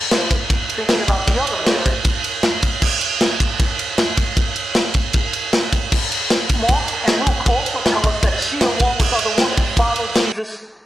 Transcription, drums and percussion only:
0.11 snare loud
0.11 ride loud
0.31 kick medium
0.31 ride medium
0.50 kick loud
0.50 ride loud
0.70 ride medium
0.89 snare loud
0.89 ride loud
1.08 kick medium
1.08 ride medium
1.28 kick loud
1.28 ride loud
1.47 ride medium
1.66 snare loud
1.66 ride loud
1.86 kick medium
1.86 ride medium
2.05 kick loud
2.05 ride loud
2.24 ride medium
2.43 snare loud
2.43 ride loud
2.63 kick medium
2.63 ride medium
2.82 kick loud
2.82 crash loud
3.01 ride medium
3.21 snare loud
3.21 ride loud
3.40 kick medium
3.40 ride medium
3.60 kick loud
3.60 ride loud
3.79 ride medium
3.98 snare loud
3.98 ride loud
4.17 kick medium
4.17 ride medium
4.37 kick loud
4.37 ride loud
4.56 ride medium
4.75 snare loud
4.75 ride loud
4.94 kick medium
4.94 ride medium
5.13 kick loud
5.13 ride loud
5.33 ride medium
5.53 snare loud
5.53 ride loud
5.72 kick medium
5.72 ride medium
5.92 kick loud
5.92 crash loud
6.12 ride medium
6.30 snare loud
6.30 ride loud
6.49 kick medium
6.49 ride medium
6.68 kick loud
6.68 ride loud
6.88 ride medium
7.08 snare loud
7.08 ride loud
7.27 kick medium
7.27 ride medium
7.46 kick loud
7.46 ride loud
7.66 ride medium
7.86 snare loud
7.86 ride loud
8.04 kick medium
8.04 ride medium
8.23 kick loud
8.23 ride loud
8.42 ride medium
8.61 snare loud
8.61 ride loud
8.79 kick medium
8.79 ride medium
9.00 kick loud
9.00 crash loud
9.19 ride medium
9.38 snare loud
9.38 ride loud
9.57 kick medium
9.57 ride medium
9.77 kick loud
9.77 ride loud
9.96 ride medium
10.15 snare loud
10.15 ride loud

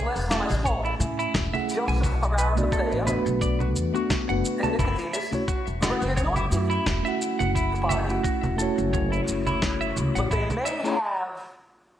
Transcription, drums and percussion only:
0.16 shaker soft
0.31 snare medium
0.31 shaker medium
0.50 low conga medium
0.50 shaker soft
0.65 kick loud
0.65 shaker soft
0.85 shaker soft
1.00 low conga medium
1.00 shaker medium
1.19 shaker soft
1.34 kick loud
1.34 snare medium
1.34 shaker soft
1.54 low conga medium
1.54 shaker soft
1.69 shaker medium
1.88 shaker soft
2.03 kick loud
2.03 low conga medium
2.03 shaker soft
2.23 shaker soft
2.38 shaker medium
2.57 low conga medium
2.57 shaker soft
2.72 kick loud
2.72 shaker soft
2.92 shaker soft
3.07 low conga medium
3.07 shaker medium
3.26 shaker soft
3.41 kick loud
3.41 shaker soft
3.60 low conga medium
3.60 shaker soft
3.76 shaker medium
3.95 shaker soft
4.10 kick loud
4.10 snare medium
4.10 low conga medium
4.10 shaker soft
4.29 shaker soft
4.45 shaker medium
4.64 low conga medium
4.64 shaker soft
4.79 kick loud
4.79 low conga medium
4.79 shaker soft
4.98 shaker soft
5.14 shaker medium
5.33 low conga medium
5.33 shaker soft
5.48 kick loud
5.48 shaker soft
5.67 shaker soft
5.83 snare medium
5.83 low conga medium
5.83 shaker medium
6.02 shaker soft
6.17 kick loud
6.17 shaker soft
6.36 low conga medium
6.36 shaker soft
6.52 shaker medium
6.71 shaker soft
6.86 kick medium
6.86 snare medium
6.86 low conga medium
6.86 shaker soft
7.06 shaker soft
7.21 shaker medium
7.40 low conga medium
7.40 shaker soft
7.55 kick loud
7.55 shaker soft
7.75 shaker soft
7.90 low conga medium
7.90 shaker medium
8.09 shaker soft
8.24 kick loud
8.24 shaker soft
8.43 low conga medium
8.43 shaker soft
8.59 shaker medium
8.78 shaker soft
8.93 kick medium
8.93 low conga medium
8.93 shaker soft
9.13 shaker soft
9.28 shaker medium
9.47 low conga medium
9.47 shaker soft
9.62 kick medium
9.62 snare medium
9.62 shaker soft
9.81 shaker soft
9.97 low conga medium
9.97 shaker medium
10.16 shaker soft
10.31 kick medium
10.31 shaker soft
10.50 low conga medium
10.50 shaker soft
10.66 shaker medium
10.85 shaker soft

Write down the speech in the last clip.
last time I spoke, Joseph of Arimathea and Nicodemus already anointed the body. But they may have